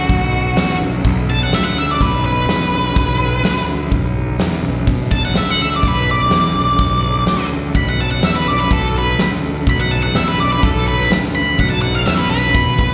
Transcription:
Already playing: F#4
0.09 B1, kick, open hi-hat
0.55 E2, snare, open hi-hat
0.80 B1
1.04 B1, kick, open hi-hat
1.30 A5
1.43 F#5
1.51 D2 E5, snare, open hi-hat
1.65 F#5
1.78 E5
1.91 D5
2.00 B1 B4, kick, open hi-hat
2.25 B4
2.46 E2, snare, open hi-hat
2.70 B1
2.96 B1, kick, open hi-hat
3.43 D2, snare, open hi-hat
3.91 B1, kick, open hi-hat
4.39 E2, snare, open hi-hat
4.62 B1
4.87 B2, kick, open hi-hat
5.10 B1 A5, kick
5.25 F#5
5.34 D2 E5, snare, open hi-hat
5.50 F#5
5.62 E5
5.76 D5
5.83 B1, kick, open hi-hat
5.88 B4
6.11 D5
6.29 E2, snare, open hi-hat
6.54 B1
6.79 B1, kick, open hi-hat
7.26 D2, snare, open hi-hat
7.75 B1 B5, kick, open hi-hat
7.89 F#5
8.01 A5
8.11 F#5
8.21 E2 E5, snare, open hi-hat
8.35 B4
8.46 B1 D5
8.59 B4
8.71 B1 A4, kick, open hi-hat
8.98 B4
9.18 D2, snare, open hi-hat
9.67 B1 B5, kick, open hi-hat
9.80 F#5
9.91 A5
10.03 F#5
10.14 E2 E5, snare, open hi-hat
10.28 B4
10.38 B1 D5
10.52 B4
10.63 B1 A4, kick, open hi-hat
10.88 B4
11.00 snare
11.11 D2, snare, open hi-hat
11.35 B5
11.58 B1 F#5, kick, open hi-hat
11.70 A5
11.82 F#5
11.95 F5
12.06 E2 E5, snare, open hi-hat
12.17 B4
12.29 B1 B4
12.55 B2, kick, open hi-hat
12.79 B1, kick

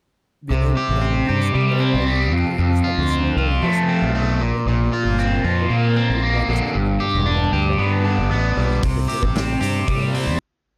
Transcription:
0.50 C2 C3
0.77 G4
0.89 A1
1.01 C4
1.29 G2 G4
1.54 C3 G3
1.80 C4
1.94 C2
2.06 G3
2.32 F2
2.58 F2
2.84 F4
2.97 D2
3.11 C4
3.36 C2 F4
3.62 F3 A3
3.88 C4
4.02 B1
4.15 A3
4.40 A#1 A#2
4.66 A#1 A#2
4.93 F4
5.05 G1
5.19 C4
5.44 F2 F4
5.70 A#2 A#3
5.96 C4
6.10 A#1
6.22 A#3
6.48 A#1 D3
6.73 G1 G2
7.00 G4
7.14 E1
7.26 D4
7.53 D2 G4
7.78 G2 B3
8.04 D4
8.18 G1
8.30 A1 B3
8.57 B1 G3
8.83 C2 C3, kick, open hi-hat
9.08 G4, open hi-hat
9.23 A1, kick
9.35 C4, snare, open hi-hat
9.61 G2 G4, open hi-hat
9.88 C3 G3, kick, open hi-hat
10.15 C4, open hi-hat
10.27 E2

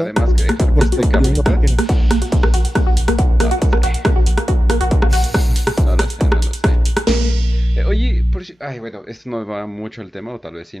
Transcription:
0.16 A#3, kick, cross-stick, closed hi-hat
0.27 A#1 F#4
0.38 A#1, open hi-hat
0.49 A#3, cross-stick, closed hi-hat
0.60 F#4, kick, closed hi-hat
0.71 A#1
0.81 A#1 A#3, cross-stick, open hi-hat
0.92 F#4, closed hi-hat
1.03 kick, closed hi-hat
1.14 A#1 A#3, cross-stick
1.24 A#1 F#4, open hi-hat
1.35 A#1, closed hi-hat
1.46 A#3, kick, cross-stick, closed hi-hat
1.57 A#1 F#4
1.67 A#1, open hi-hat
1.79 A#3, cross-stick, closed hi-hat
1.89 F#4, kick, closed hi-hat
2.00 A#1
2.11 A#1 A#3, cross-stick, open hi-hat
2.22 F#4, closed hi-hat
2.32 kick, closed hi-hat
2.43 A#1 A#3, cross-stick
2.54 A#1 F#4, open hi-hat
2.65 closed hi-hat
2.75 A#3, kick, cross-stick, closed hi-hat
2.86 A#1 F#4
2.97 A#1, open hi-hat
3.08 A#1 A#3, cross-stick, closed hi-hat
3.19 F#4, kick, closed hi-hat
3.30 A#1
3.40 A#1 A#3, cross-stick, open hi-hat
3.51 F#4, closed hi-hat
3.62 kick, closed hi-hat
3.73 A#1 A#3, cross-stick
3.83 A#1 F#4, open hi-hat
3.94 closed hi-hat
4.05 A#3, kick, cross-stick, closed hi-hat
4.16 A#1 F#4
4.26 A#1, open hi-hat
4.38 A#3, cross-stick, closed hi-hat
4.48 F#4, kick, closed hi-hat
4.59 A#1
4.70 A#1 A#3, cross-stick, open hi-hat
4.81 A#1 F#4, closed hi-hat
4.91 kick, closed hi-hat
5.02 A#1 A#3, cross-stick
5.13 A#1 F#4, open hi-hat
5.24 closed hi-hat
5.34 kick, cross-stick, closed hi-hat
5.56 open hi-hat
5.67 cross-stick, closed hi-hat
5.77 kick, closed hi-hat
5.99 cross-stick, open hi-hat
6.10 closed hi-hat
6.21 kick, closed hi-hat
6.32 cross-stick
6.42 open hi-hat
6.53 closed hi-hat
6.64 kick, cross-stick, closed hi-hat
6.85 open hi-hat
6.97 cross-stick, closed hi-hat
7.07 A#1 A#3, snare, crash

